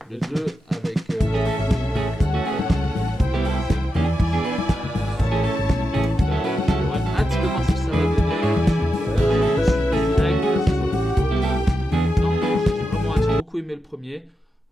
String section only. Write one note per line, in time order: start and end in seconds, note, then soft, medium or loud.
1.20 2.18 C#4 medium
1.20 2.18 A4 medium
1.20 2.18 E5 medium
2.19 3.18 C#4 medium
2.19 3.18 A4 medium
2.19 3.18 F#5 medium
3.21 3.94 E4 medium
3.21 3.94 C5 medium
3.21 3.94 G5 medium
3.94 5.17 E4 medium
3.94 5.17 D5 medium
3.94 5.17 G#5 medium
5.20 6.17 E4 medium
5.20 6.17 C#5 medium
5.20 6.17 A5 medium
6.18 7.16 C#4 medium
6.18 7.17 A4 medium
6.18 7.17 F#5 medium
7.19 7.92 E4 medium
7.19 7.92 C5 medium
7.19 7.92 G5 medium
7.92 9.15 E4 medium
7.92 9.15 D5 medium
7.92 9.15 G#5 medium
9.17 10.16 E4 medium
9.17 10.15 E5 medium
10.17 11.15 F#4 medium
10.17 11.15 F#5 medium
11.18 11.91 G4 medium
11.18 11.91 G5 medium
11.93 13.15 G#4 medium
11.93 13.15 G#5 medium
13.18 13.40 A3 medium
13.18 13.40 A5 medium